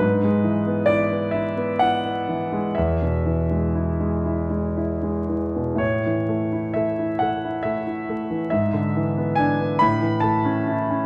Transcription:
<<
  \new Staff \with { instrumentName = "Grand piano" } { \time 12/8 \key e \mixolydian \tempo 4. = 44 b'4 d''8 e''8 fis''4 e''4. r4. | cis''4 e''8 fis''8 e''4 e''4 gis''8 b''8 a''4 | }
  \new Staff \with { instrumentName = "Grand piano" } { \time 12/8 \key e \mixolydian gis,16 gis16 e16 b16 e'16 b16 e'16 b16 e'16 b16 e16 gis16 e,16 b,16 e16 gis16 e'16 gis16 e'16 gis16 e'16 gis16 e16 b,16 | a,16 e16 a16 e'16 a16 e'16 a16 e'16 a16 e'16 a16 e16 gis,16 d16 e16 b16 d'16 b16 a,16 e16 a16 cis'16 e'16 cis'16 | }
>>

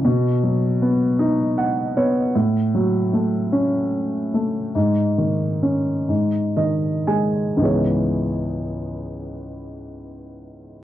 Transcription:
<<
  \new Staff \with { instrumentName = "Grand piano" } { \time 6/8 \key cis \minor \tempo 4. = 47 r2 fis''8 cis''8 | r2. | r2 dis''8 gis''8 | r2. | }
  \new Staff \with { instrumentName = "Grand piano" } { \clef bass \time 6/8 \key cis \minor b,8 fis8 b8 dis'4 b8 | a,8 fis8 a8 cis'4 a8 | gis,8 dis8 cis'8 gis,8 dis8 gis8 | <cis, gis, e b gis' cis''>2. | }
>>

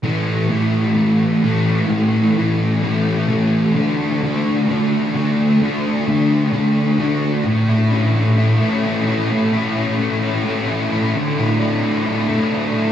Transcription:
\new Staff \with { instrumentName = "Distorted electric guitar" } { \time 4/4 \key a \major \tempo 4 = 130 <a, e a>4 <a, e a>4 <a, e a>4 <a, e a>4 | <a, e a>4 <a, e a>4 <a, e a>4 <a, e a>4 | <d a d'>4 <d a d'>4 <d a d'>4 <d a d'>4 | <d a d'>4 <d a d'>4 <d a d'>4 <d a d'>4 |
a,8 e'8 cis'8 a8 e'8 a8 cis'8 e'8 | a,8 e'8 cis'8 a8 e'8 a8 cis'8 e'8 | d8 e'8 d'8 a8 e'8 a8 d'8 e'8 | }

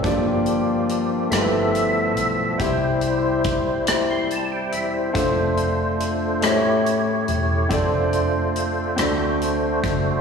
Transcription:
<<
  \new Staff \with { instrumentName = "Grand piano" } { \time 6/8 \key g \dorian \tempo 4. = 47 << { a'16 r2 r8. | r2. | r2. | r2. | } \\ { <bes d' f' g' d''>4 r8 <a e' f' g' bes' b'>4 r8 | <e' g' c''>4 r8 <e' g' c''>4 r8 | <a c' d' f' c''>4 r8 <a cis' e' g' c'' cis''>4 r8 | <c' d' f' a' d''>4 r8 <c' d' fis' a' d''>4 r8 | } >> }
  \new Staff \with { instrumentName = "Grand piano" } { \clef bass \time 6/8 \key g \dorian g,4. g,4. | c4. r4. | r4. a,4. | r4. d4. | }
  \new Staff \with { instrumentName = "Tonewheel organ" } { \time 6/8 \key g \dorian << { r2. | r4. r16 c'''16 a''16 g''16 e''16 c''16~ | c''16 r2 r8. | r2. | } \\ { <f bes d' g'>4. <f b g' a' e''>4. | <g c' e' c''>2. | <aes a d' f' c''>4. <a e' g' cis''>4. | <a d' f' c''>4. <a d' fis' c''>4. | } >> }
  \new Staff \with { instrumentName = "Fingered electric bass" } { \clef bass \time 6/8 \key g \dorian g,,4. g,,4 b,,8 | c,2~ c,8 e,,8 | f,,4. a,,4 e,,8 | f,,4. d,4 fis,,8 | }
  \new DrumStaff \with { instrumentName = "Drums" } \drummode { \time 6/8 <hh bd>8 hh8 hh8 <hh ss>8 hh8 hh8 | <hh bd>8 hh8 <hh bd>8 <hh ss>8 hh8 hh8 | <hh bd>8 hh8 hh8 <hh ss>8 hh8 hh8 | <hh bd>8 hh8 hh8 <hh ss>8 hh8 <hh bd>8 | }
>>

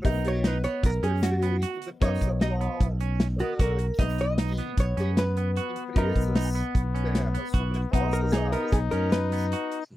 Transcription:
<<
  \new Staff \with { instrumentName = "Grand piano" } { \time 5/4 \key b \major \tempo 4 = 152 <b ais' dis''>1~ <b ais' dis''>4 | <b ais' dis''>1~ <b ais' dis''>4 | <b b' dis''>1~ <b b' dis''>4 | <b ais' dis''>1~ <b ais' dis''>4 |
<b b' fis''>1~ <b b' fis''>4 | }
  \new Staff \with { instrumentName = "Hollow-body jazz guitar" } { \time 5/4 \key b \major r8 cis''8 b'8 cis''8 ais'8 gis'8 fis'4. r8 | cis''4 dis''4 r4. fis'8 ais'4 | dis''8 dis''4. cis''4 b'2 | ais'4 r1 |
r8 ais'8 gis'8 ais'8 gis'8 ais'8 b'2 | }
  \new Staff \with { instrumentName = "Clean electric guitar" } { \time 5/4 \key b \major dis'4 dis'8 b4 cis'4 b8 fis'4 | dis'4 dis'8 b4 cis'4 b8 fis'4 | dis'4 dis'8 b4 cis'4 b8 fis'4 | dis'4 dis'8 b4 cis'4 b8 fis'4 |
dis'4 dis'8 b4 cis'4 b8 fis'4 | }
  \new Staff \with { instrumentName = "Flugelhorn" } { \time 5/4 \key b \major r1 r4 | r1 r4 | b1~ b4~ | b1~ b4 |
dis'1~ dis'4 | }
  \new Staff \with { instrumentName = "Fingered electric bass" } { \clef bass \time 5/4 \key b \major b,,2 b,,8 fis,2 r8 | fis,8 b,,4. b,,2 b,,4 | b,,2 b,,8 fis,2 r8 | fis,8 b,,4. b,,2 b,,4 |
b,,2 b,,8 fis,2 r8 | }
  \new DrumStaff \with { instrumentName = "Drums" } \drummode { \time 5/4 <hh bd>8 hh8 <hh sn>8 <hh sn>8 <hh bd>8 hh8 <hh sn>8 hh8 <hh sn>8 hh8 | <hh bd>8 <hh bd>8 <hh sn>8 hh8 <hh bd>8 hh8 <hh sn>8 hh8 <hh bd sn>8 hh8 | <hh bd>8 hh8 <hh sn>8 hh8 <hh bd>8 <hh sn>8 <hh sn>8 hh8 hh8 hh8 | <hh bd>8 <hh bd>8 <hh sn>8 hh8 <hh bd>8 hh8 <hh sn>8 <hh sn>8 <hh bd>8 <hh sn>8 |
<hh bd>8 hh8 <hh sn>8 hh8 <hh bd sn>8 hh8 <hh sn>8 hh8 hh8 hh8 | }
>>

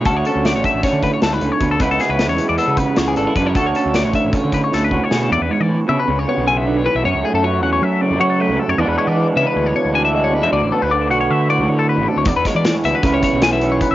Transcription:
<<
  \new Staff \with { instrumentName = "Clean electric guitar" } { \time 9/8 \key d \lydian \tempo 4. = 103 a'16 cis''16 a'8 d''16 cis''16 e''8 cis''8 b'16 cis''16 a'16 b'8 cis''8 a'16 | b'16 a'16 gis'16 b'8 cis''8 d''16 a'8 b'8 cis''16 gis'16 a'8 b'16 cis''16 | a'16 cis''16 a'8 d''16 cis''16 e''8 cis''8 b'16 cis''16 a'16 b'8 cis''8 a'16 | d''16 b'16 cis''16 d''8 r16 e''16 b'8 cis''16 cis''8 gis''16 e''8 cis''16 b'16 e''16 |
cis''8 gis'16 a'16 cis''8 fis''16 cis''16 e''8 d''8 cis''16 a'16 b'8 a'16 cis''16 | d''16 b'16 cis''16 d''8 r16 e''16 b'8 cis''16 cis''8 gis''16 e''8 cis''16 b'16 e''16 | d''8 a'16 b'16 d''8 fis''16 cis''16 e''8 d''8 cis''16 a'16 b'8 a'16 cis''16 | d''16 b'16 cis''16 d''8 r16 e''16 b'8 cis''16 cis''8 gis''16 e''8 cis''16 b'16 e''16 | }
  \new Staff \with { instrumentName = "Clean electric guitar" } { \clef bass \time 9/8 \key d \lydian << { fis'8 cis'8 a4 cis'2~ cis'8 | <e gis b e'>8 b8 gis4 b4. d'16 e'16 d'16 e'16 | fis'8 cis'8 a4 cis'4. fis'8 gis'8 | r2 r8 b2 |
r8 a4 cis'4. fis'8 a4 | <e gis b d'>8 gis4 b4. d'8 gis4 | r8 b4 fis'2. | r8 gis4 b8 <e b cis' e'>8 b4 cis'4 | } \\ { <d, d>4. d4 a,8 gis,8 a,8 b,8 | cis4. e4 cis4. cis8 | d,4. d4 a,4. d,8 | e,8 gis,8 a,8 b,8 cis4 cis8 d8 e8 |
fis,4 fis4. cis4. fis,8 | e,4 e4. b,4. e,8 | d,4 d4. a,4. d,8 | e,4 e4 cis4 e4. | } >> }
  \new Staff \with { instrumentName = "Fingered electric bass" } { \clef bass \time 9/8 \key d \lydian d,8 r16 d,8 a,,16 r16 a,,16 r16 d8 r16 d,8 cis,16 r16 d,8 | cis,8 r16 cis,8 e,16 r16 e,16 r16 cis8 r16 cis,8 gis,,16 r16 fis,8 | d,8 r16 d,8 a,,16 r16 a,,16 r16 d8 r16 d,8 cis,16 r16 b,8 | e,16 e,16 r16 e8 r16 cis16 r16 cis,8 r16 b,,4. b,,16 |
fis,16 cis,16 r16 fis,8. e,8 fis8. fis,16 fis8. cis,16 r16 fis,16 | e,16 e,16 r16 e8 r16 cis16 r16 d,8 r16 d,4. e,16 | d,16 a,,16 r16 d,8. b,,8 d8. d,16 d8. a,,16 r16 d,16 | e,16 e,16 r16 e8 r16 d,16 r16 cis,8 r16 b,,4. b,,16 | }
  \new DrumStaff \with { instrumentName = "Drums" } \drummode { \time 9/8 <hh bd>8 hh8 <hh sn>8 <hh bd>8 <hh bd sn>8 <hh bd>8 <hh sn>8 hh8 <hh bd>8 | <hh bd>8 <hh sn>8 <hh sn>8 hh8 hh8 <hh bd>8 <hh sn>8 hh8 <hh bd>8 | <hh bd>8 hh8 <hh sn>8 <hh bd>8 <hh bd>8 <hh bd>8 sn8 bd8 sn8 | r4 r4 r4 r4. |
r4 r4 r4 r4. | r4 r4 r4 r4. | r4 r4 r4 r4. | <hh bd>8 <hh bd sn>8 <hh sn>8 hh8 <hh bd>8 <hh bd>8 <hh sn>8 hh8 <hh bd>8 | }
>>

